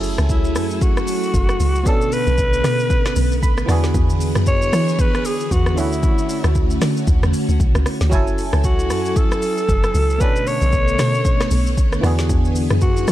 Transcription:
Already playing: log drum bass F#1, fm electric piano F#3 C#4 E4 G#4 A4, string machine F#3 A3 E4 G#5
0.04 open hi-hat, shaker
0.18 log drum bass C#2, cross-stick, shaker
0.29 alto saxophone E4, kick, shaker
0.45 shaker
0.55 log drum bass F#2, cross-stick, open hi-hat, shaker
0.71 shaker
0.82 alto saxophone F#4, kick, shaker
0.97 cross-stick, shaker
1.07 open hi-hat, shaker
1.23 shaker
1.34 log drum bass F#1, kick, shaker
1.49 cross-stick, shaker
1.60 log drum bass C#2, open hi-hat, shaker
1.75 shaker
1.83 fm electric piano B2 B3 C#4, string machine D3 A3 B3, alto saxophone A4, kick, shaker
1.87 fm electric piano D4 A4
2.01 shaker
2.12 alto saxophone B4, open hi-hat, shaker
2.27 log drum bass B1, shaker
2.38 kick, shaker
2.53 shaker
2.64 log drum bass B2, cross-stick, snare, open hi-hat, shaker
2.79 shaker
2.90 kick, shaker
3.05 cross-stick, snare, shaker
3.16 log drum bass B1, open hi-hat, shaker
3.32 shaker
3.43 fm electric piano B5, kick, shaker
3.58 cross-stick, shaker
3.66 log drum bass E2, fm electric piano E3 B3 D4, string machine E3 B3 G#4, cross-stick, open hi-hat, shaker
3.70 fm electric piano F#4 G#4
3.84 snare, shaker
3.94 log drum bass E2, kick, shaker
4.10 shaker
4.21 open hi-hat, shaker
4.35 log drum bass F#2, cross-stick, shaker
4.46 alto saxophone C#5, kick, shaker
4.62 shaker
4.73 log drum bass E3, cross-stick, open hi-hat, shaker
4.88 shaker
4.99 alto saxophone B4, kick, shaker
5.15 cross-stick, shaker
5.25 alto saxophone G#4, open hi-hat, shaker
5.40 shaker
5.51 log drum bass E2, alto saxophone F#4, kick, shaker
5.66 cross-stick, shaker
5.75 log drum bass D2, fm electric piano D3 A3 C#4, string machine D3 A3 C#4 F#4, alto saxophone E4, open hi-hat, shaker
5.79 fm electric piano E4 F#4
5.92 shaker
6.03 kick, shaker
6.18 shaker
6.29 open hi-hat, shaker
6.44 log drum bass D2, cross-stick, shaker
6.55 kick, shaker
6.71 shaker
6.81 log drum bass D3, cross-stick, snare, open hi-hat, shaker
6.97 shaker
7.07 log drum bass D2, kick, shaker
7.23 log drum bass E2, cross-stick, shaker
7.33 open hi-hat, shaker
7.49 log drum bass D2, shaker
7.60 log drum bass B1, kick, shaker
7.75 log drum bass C#2, cross-stick, shaker
7.86 cross-stick, open hi-hat, shaker
8.01 log drum bass D2, snare, shaker
8.09 log drum bass F#1, fm electric piano F#3 C#4 E4, string machine F#3 E4 A4 G#5, kick, shaker
8.14 fm electric piano A4 G#5
8.27 shaker
8.38 open hi-hat, shaker
8.53 log drum bass C#2, cross-stick, shaker
8.64 alto saxophone F#4, kick, shaker
8.79 shaker
8.90 log drum bass F#2, cross-stick, open hi-hat, shaker
9.05 shaker
9.16 alto saxophone A4, kick, shaker
9.32 cross-stick, shaker
9.42 open hi-hat, shaker
9.58 shaker
9.69 log drum bass F#1, kick, shaker
9.84 cross-stick, shaker
9.94 log drum bass C#2, open hi-hat, shaker
10.10 shaker
10.18 fm electric piano B2 B3 C#4, string machine D3 A3 B3, alto saxophone B4, kick, shaker
10.22 fm electric piano D4 A4
10.36 shaker
10.47 alto saxophone C#5, open hi-hat, shaker
10.62 log drum bass B1, shaker
10.73 kick, shaker
10.88 shaker
10.99 log drum bass B2, cross-stick, snare, open hi-hat, shaker
11.14 shaker
11.25 kick, shaker
11.40 cross-stick, snare, shaker
11.51 log drum bass B1, open hi-hat, shaker
11.67 shaker
11.78 kick, shaker
11.93 cross-stick, shaker
12.01 log drum bass E2, fm electric piano E3 B3 D4, string machine E3 G#4, cross-stick, open hi-hat, shaker
12.05 fm electric piano F#4 G#4
12.19 snare, shaker
12.30 log drum bass E2, kick, shaker
12.45 shaker
12.56 open hi-hat, shaker
12.70 log drum bass F#2, cross-stick, shaker
12.81 alto saxophone F#4, kick, shaker
12.97 shaker
13.08 log drum bass E3, cross-stick, open hi-hat, shaker

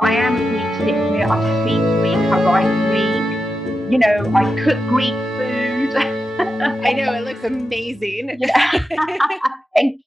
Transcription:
Already playing: cello section F#2, felt piano F#2 A3 C#4 A4, harp F#2 A3 G#5, cello C#4, violin section A4
0.37 felt piano C#4 A4, harp A4
0.79 felt piano A3 A4 C#5, harp A3, cello D4
1.22 harp A2, felt piano A2, cello section A2, cello E4, violin section C#5
1.67 harp E3, felt piano C#4 A4
2.14 harp A3, felt piano A3 C#4 C#5, cello G#4
2.62 felt piano A3 C#4 A4, harp C#4, cello A4
3.12 felt piano C#4 A4, harp A4
3.65 harp A3, felt piano A3 C#4 A4
4.18 harp A2, cello section A2, felt piano A2, cello A4, violin section C#5
4.25 harp A3, felt piano A3
4.32 harp C#4, felt piano C#4
4.39 harp A4, felt piano A4
4.46 harp C#5, felt piano C#5

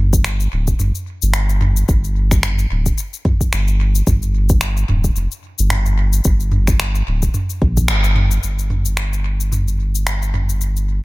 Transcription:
Already playing: sub bass G1
0.13 kick, cabasa
0.24 finger snap, cabasa
0.40 cabasa
0.52 sub bass D1
0.67 kick, cabasa
0.79 sub bass G1, mid tom, cabasa
0.95 cabasa
1.22 sub bass G1, cabasa
1.34 finger snap, cabasa
1.49 cabasa
1.61 mid tom
1.77 cabasa
1.89 sub bass G1, kick, cabasa
2.04 cabasa
2.31 finger snap, kick, cabasa
2.43 finger snap, mid tom, cabasa
2.59 cabasa
2.71 sub bass D1
2.86 kick, cabasa
2.98 cabasa
3.13 cabasa
3.25 kick, mid tom
3.41 kick, cabasa
3.53 sub bass G1, finger snap, cabasa
3.68 cabasa
3.95 cabasa
4.07 sub bass G1, kick, mid tom, cabasa
4.22 cabasa
4.49 kick, cabasa
4.61 finger snap, cabasa
4.77 cabasa
4.89 sub bass D1, mid tom
5.04 kick, cabasa
5.16 sub bass F1, cabasa
5.32 cabasa
5.58 sub bass G1, cabasa
5.70 finger snap, mid tom, cabasa
5.86 cabasa
6.13 cabasa
6.24 sub bass G1, kick, cabasa
6.40 cabasa
6.52 mid tom
6.67 finger snap, kick, cabasa
6.80 finger snap, cabasa
6.95 cabasa
7.07 sub bass D1
7.22 kick, cabasa
7.34 mid tom, cabasa
7.50 cabasa
7.62 sub bass A#1, kick
7.77 kick, cabasa
7.88 sub bass G1, finger snap, cabasa
8.04 cabasa
8.16 mid tom
8.31 cabasa
8.43 sub bass G1, cabasa
8.59 cabasa
8.70 mid tom
8.85 cabasa
8.97 finger snap, cabasa
9.13 cabasa
9.40 cabasa
9.52 mid tom, cabasa
9.68 cabasa
9.95 cabasa
10.07 finger snap, cabasa
10.22 cabasa
10.34 mid tom
10.49 cabasa
10.61 cabasa
10.77 cabasa

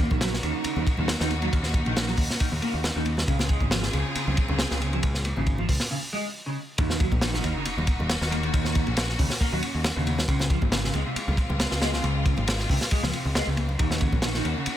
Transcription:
Already playing: string section C#3 A#3 D#4 F#4
0.11 picked electric bass A#1, clean electric guitar D#3, kick, muted conga, high conga, low conga
0.21 clean electric guitar F#3, snare, ride
0.32 snare, muted conga
0.43 picked electric bass D#2, clean electric guitar D#3, ride
0.64 muted picked electric bass stroke, ride, muted conga
0.76 picked electric bass D#2, high conga, low conga
0.86 kick, ride, muted conga
0.97 picked electric bass D#2, clean electric guitar D#3, low conga
1.08 snare, ride
1.20 picked electric bass D#2, clean electric guitar D#3, snare, muted conga
1.31 ride, high conga
1.42 clean electric guitar F#3, ride, muted conga
1.53 picked electric bass D#2, kick, ride
1.63 snare
1.74 kick, ride, muted conga
1.85 picked electric bass A#1, clean electric guitar D#3, ride, high conga
1.96 snare, ride, muted conga
2.08 clean electric guitar F#3, snare
2.17 picked electric bass D#2, kick, open hi-hat
2.30 snare, muted conga
2.40 clean electric guitar D#3, kick, ride
2.52 picked electric bass D#2, muted conga, high conga
2.62 clean electric guitar A#3, ride
2.74 picked electric bass D#2
2.84 snare, ride, muted conga
2.96 picked electric bass D#2, clean electric guitar D#3
3.05 ride, muted conga, high conga
3.17 snare, low conga
3.28 picked electric bass C#2, string section C#3 C4 F4 G#4, clean electric guitar C#3, kick, ride
3.39 snare, muted conga
3.49 clean electric guitar G#3, kick, ride
3.60 picked electric bass G#1, clean electric guitar C#3, kick, muted conga, high conga, low conga
3.71 clean electric guitar F3, snare, ride
3.83 snare
3.93 picked electric bass C#2, clean electric guitar C#3, ride, muted conga
4.15 muted picked electric bass stroke, ride, muted conga
4.27 picked electric bass C#2, high conga, low conga
4.37 kick, ride
4.48 picked electric bass C#2, clean electric guitar C#3, muted conga, low conga
4.59 snare, ride
4.71 picked electric bass C#2, clean electric guitar C#3, snare, muted conga
4.80 ride, high conga
4.93 clean electric guitar F3, ride
5.03 picked electric bass C#2, kick, ride, muted conga
5.14 snare
5.25 ride, muted conga
5.36 picked electric bass G#1, clean electric guitar C#3, high conga, low conga
5.46 kick, ride
5.58 clean electric guitar F3, muted conga
5.69 picked electric bass C#2, kick, open hi-hat
5.80 snare, muted conga
5.91 clean electric guitar C#3
6.13 clean electric guitar G#3
6.46 clean electric guitar C#3
6.78 picked electric bass D#2, clean electric guitar D#3, string section A#3 D#4 F#4, kick, ride, sub drop, muted conga
6.90 snare
7.00 clean electric guitar F#3, kick, ride
7.12 picked electric bass A#1, kick, muted conga, high conga, low conga
7.21 clean electric guitar D#3, snare, ride
7.34 clean electric guitar D#3, snare, muted conga
7.44 picked electric bass D#2, clean electric guitar A#3, ride
7.55 clean electric guitar C#3
7.65 muted picked electric bass stroke, ride, muted conga
7.77 picked electric bass D#2, high conga, low conga
7.87 kick, ride, muted conga
7.99 picked electric bass D#2, low conga
8.09 snare, ride
8.21 picked electric bass D#2, snare, muted conga
8.31 clean electric guitar A#3, ride, high conga
8.43 clean electric guitar D#3, ride, muted conga
8.53 picked electric bass D#2, string section C#4, kick, ride
8.65 snare
8.75 kick, ride, muted conga
8.86 picked electric bass A#1, ride, high conga
8.97 snare, ride, muted conga
9.09 snare
9.19 picked electric bass D#2, clean electric guitar C#3, kick, open hi-hat
9.30 snare, muted conga
9.41 clean electric guitar A#3, kick, ride
9.52 picked electric bass D#2, clean electric guitar F#3, muted conga, high conga
9.63 ride
9.74 picked electric bass D#2
9.84 snare, ride, muted conga
9.96 picked electric bass D#2, clean electric guitar C#3
10.06 clean electric guitar C#3, ride, muted conga, high conga
10.18 snare, low conga
10.28 picked electric bass C#2, clean electric guitar C#3, string section G#3 C4 F4, kick, ride
10.40 snare, muted conga
10.50 clean electric guitar F3, kick, ride
10.62 picked electric bass G#1, kick, muted conga, high conga, low conga
10.72 clean electric guitar C#3, snare, ride
10.84 clean electric guitar C#3, snare
10.94 picked electric bass C#2, clean electric guitar G#3, ride, muted conga
11.06 clean electric guitar C3
11.16 muted picked electric bass stroke, ride, muted conga
11.28 picked electric bass C#2, high conga, low conga
11.37 kick, ride
11.49 picked electric bass C#2, muted conga, low conga
11.60 snare, ride
11.71 picked electric bass C#2, snare, muted conga
11.82 clean electric guitar G#3, snare, ride, high conga
11.93 clean electric guitar C#3, snare
12.04 picked electric bass C#2, ride, muted conga
12.26 kick, ride, muted conga
12.37 picked electric bass G#1, ride, high conga, low conga
12.48 snare, ride
12.59 snare, muted conga
12.70 picked electric bass C#2, clean electric guitar C3, kick, open hi-hat
12.80 snare, muted conga
12.91 clean electric guitar G#3, kick, ride
13.03 picked electric bass C#2, clean electric guitar F3, snare, high conga
13.13 clean electric guitar C3, ride, muted conga
13.25 picked electric bass C#2
13.35 clean electric guitar G#3, snare, ride, muted conga
13.47 picked electric bass C#2, clean electric guitar C#3
13.57 ride, high conga
13.69 muted conga, low conga
13.79 picked electric bass D#2, string section D#3 A#3 C#4 F#4, clean electric guitar D#3, kick, ride, muted conga
13.91 snare
14.01 clean electric guitar C#3, kick, ride
14.12 picked electric bass A#1, kick, muted conga, high conga, low conga
14.22 clean electric guitar D#3, snare, ride
14.34 clean electric guitar D#3, snare, muted conga
14.44 picked electric bass D#2, clean electric guitar A#3, ride
14.56 clean electric guitar C#3
14.66 muted picked electric bass stroke, ride, muted conga

